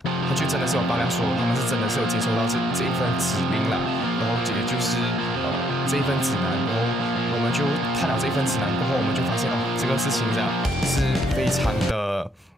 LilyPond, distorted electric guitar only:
\new Staff \with { instrumentName = "Distorted electric guitar" } { \clef bass \time 4/4 \key bes \lydian \tempo 4 = 181 <f, c f>8 <f, c f>8 <f, c f>8 <f, c f>8 <f, c f>8 <f, c f>8 <f, c f>8 <f, c f>8 | <bes, f bes>8 <bes, f bes>8 <bes, f bes>8 <bes, f bes>8 <bes, f bes>8 <bes, f bes>8 <bes, f bes>8 <bes, f bes>8 | <f, c f>8 <f, c f>8 <f, c f>8 <f, c f>8 <f, c f>8 <f, c f>8 <f, c f>8 <f, c f>8 | <bes, f bes>8 <bes, f bes>8 <bes, f bes>8 <bes, f bes>8 <bes, f bes>8 <bes, f bes>8 <bes, f bes>8 <bes, f bes>8 |
<f, c f>8 <f, c f>8 <f, c f>8 <f, c f>8 <f, c f>8 <f, c f>8 <f, c f>8 <f, c f>8 | <bes, f bes>8 <bes, f bes>8 <bes, f bes>8 <bes, f bes>8 <bes, f bes>8 <bes, f bes>8 <bes, f bes>8 <bes, f bes>8 | <f, c f>8 <f, c f>8 <f, c f>8 <f, c f>8 <f, c f>8 <f, c f>8 <f, c f>8 <f, c f>8 | <bes, f bes>8 <bes, f bes>8 <bes, f bes>8 <bes, f bes>8 <bes, f bes>8 <bes, f bes>8 <bes, f bes>8 <bes, f bes>8 |
<f, c f>8 <f, c>8 <f, c>8 <f, c>8 <f, c>8 <f, c>8 <f, c f>8 <f, c f>8 | }